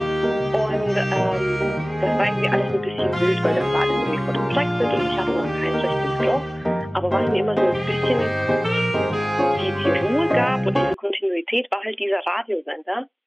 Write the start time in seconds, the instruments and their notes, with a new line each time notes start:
Already playing: fingered electric bass D#2, upright piano D#3, saxophone section A#3 D#4 G4
0.23 upright piano G3 A#3 D#4 A#4
0.30 upright piano G3 A#3 D#4 G4
0.40 fingered electric bass C#2
0.69 upright piano G3 A#3 D#4 G4, saxophone section D#4
0.86 fingered electric bass C2, saxophone section A#3 D#4 G4
1.15 fingered electric bass A#1, upright piano G3 A#3 D#4 A#4
1.32 fingered electric bass C#2, saxophone section D#4 G4 A#4
1.60 upright piano G3 A#3 D#4 G4
1.69 upright piano G3 A#3 D#4 G4
1.77 fingered electric bass D#2, upright piano D#3, saxophone section C4 D#4 G#4
2.06 upright piano G#3 C4 D#4 G#4
2.14 upright piano G#3 C4 D#4 G#4
2.24 fingered electric bass C2
2.52 upright piano G#3 C4 D#4 G4
2.68 fingered electric bass G#1, upright piano G#2
2.98 fingered electric bass F#1, upright piano G#3 C4 D#4 F#4
3.14 fingered electric bass A#1, saxophone section F4
3.44 upright piano G#3 C4 D#4 G#4, saxophone section F#4
3.52 upright piano G#3 C4 D#4 F#4
3.59 fingered electric bass C#2, upright piano C#3, saxophone section C#4 F4 G#4
3.89 upright piano G#3 C#4 F4 G#4
3.96 upright piano G#3 C#4 F4 A#4
4.04 fingered electric bass C2, saxophone section C#4 G4
4.34 upright piano G#3 C#4 F4 A#4
4.50 fingered electric bass A#1, upright piano A#2, saxophone section G#3 D4 F4
4.81 fingered electric bass G#1, upright piano A#3 D4 F4 G#4
4.97 fingered electric bass D2, saxophone section G#3 D4 F4
5.27 upright piano A#3 D4 F4 A#4
5.34 upright piano A#3 D4 F4 G#4
5.43 fingered electric bass D#2, upright piano D#3, saxophone section A#3 D#4 G4
5.73 upright piano A#3 D#4 G4 A#4
5.80 upright piano A#3 D#4 G4 A#4
5.90 fingered electric bass C#2
6.19 upright piano A#3 D#4 G4 C5
6.35 fingered electric bass D#2
6.65 fingered electric bass F2, upright piano A#3 D#4 G4 A#4
6.81 fingered electric bass G1
7.11 upright piano A#3 D#4 G4 C5
7.19 upright piano A#3 D#4 G4 A#4
7.27 fingered electric bass G#1, upright piano G#2
7.57 upright piano C4 D#4 G4 G#4 C5
7.72 fingered electric bass F1, saxophone section C4 D#4 G#4
8.03 upright piano C4 D#4 G4 G#4 C5
8.18 fingered electric bass G1, saxophone section D#4 G4 C5
8.48 fingered electric bass G#1, upright piano C4 D#4 G4 G#4 C5, saxophone section C5
8.64 fingered electric bass A#1, saxophone section D#4 G4 A#4
8.94 fingered electric bass G1, upright piano C4 D#4 G4 G#4 C5
9.09 fingered electric bass G#1, upright piano G#2, saxophone section C4 F4 G#4
9.39 upright piano C#4 F4 G#4 C5 C#5
9.55 fingered electric bass G1, saxophone section C4 C#4 G4
9.84 upright piano C#4 F4 G#4 C5 C#5
10.01 fingered electric bass G#1, saxophone section C4 F4 G#4
10.30 fingered electric bass A#1, upright piano C#4 F4 G#4 C5 D#5
10.47 fingered electric bass C2
10.75 fingered electric bass C#2, upright piano C#4 F4 G#4 C5 C#5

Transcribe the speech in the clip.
Und ähm, das war irgendwie alles ein bisschen wild, weil das war alles irgendwie vor dem Brexit und ich hatte noch keinen richtigen Job. Aber was mir immer so ein bisschen die, die Ruhe gab und diese Kontinuität war halt dieser Radiosender.